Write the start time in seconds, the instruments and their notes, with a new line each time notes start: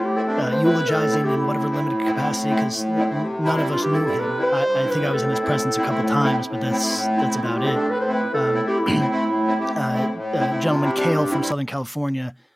Already playing: accordion A2
0.05 clarinet G4
0.15 accordion C4 E4, clarinet A4
0.27 accordion A3 C4 D4
0.38 accordion A2, clarinet B4
0.52 clarinet C5
0.64 accordion A3 C4 E4, clarinet B4
0.88 accordion A2, clarinet A4
1.11 accordion C4 E4
1.23 accordion A3 C4 E4, clarinet G4
1.35 accordion A2, clarinet E4
1.58 accordion C4 E4
1.70 accordion A3 C4 E4
1.83 accordion A2
2.06 accordion C4 E4
2.16 accordion A3 C4 E4
2.27 accordion A2
2.50 accordion A3 C4 E4
2.75 accordion A2
2.98 accordion C4 E4
3.09 accordion A3 C4 E4
3.20 accordion C3
3.45 accordion C4 E4
3.56 accordion G3 C4 E4
3.69 accordion G2, clarinet F4
3.84 clarinet G4
3.92 accordion C4 E4, clarinet A4
4.05 accordion G3 C4 E4
4.14 accordion C3
4.19 clarinet B4
4.38 accordion G3 C4 E4
4.43 clarinet C5
4.62 accordion G2
4.83 accordion C4 E4
4.90 clarinet B4
4.97 accordion G3 C4 E4
5.08 accordion A2
5.14 clarinet A4
5.31 accordion C4 E4
5.43 accordion A3 C4 E4
5.55 accordion A2
5.77 accordion C4 E4
5.88 accordion A3 C4 E4
6.00 accordion A2
6.23 accordion A3 C4 E4
6.47 accordion A2
6.71 accordion C4 E4
6.82 accordion A3 C4 E4
6.94 accordion A2
7.17 accordion C4 E4
7.27 accordion A3 C4 E4
7.38 accordion A2
7.44 clarinet F4
7.56 clarinet G4
7.62 accordion C4 E4
7.67 clarinet A4
7.74 accordion A3 C4 D4
7.86 accordion A2
7.91 clarinet B4
8.01 clarinet C5
8.07 accordion A3 C4 E4
8.12 clarinet B4
8.31 accordion A2, clarinet A4
8.53 accordion C4 E4
8.65 accordion A3 C4 E4, clarinet G4
8.77 accordion A2, clarinet E4
9.00 accordion C4 E4
9.11 accordion A3 C4 E4
9.24 accordion A2
9.48 accordion C4 E4
9.59 accordion A3 C4 G4
9.70 accordion A2
9.93 accordion A3 C4 E4
10.16 accordion A2
10.40 accordion C4 E4
10.50 accordion A3 C4 E4
10.61 accordion C3, clarinet F4
10.84 accordion C4 E4, clarinet G4
10.96 accordion G3 C4 D4
11.08 accordion G2
11.31 accordion C4 E4, clarinet E4
11.41 accordion G3 C4 E4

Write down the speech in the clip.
uh, eulogizing in whatever limited capacity, because n- none of us knew him. I, I think I was in his presence a couple times, but that's that's about it. Um, uh, gentleman Kale from Southern California,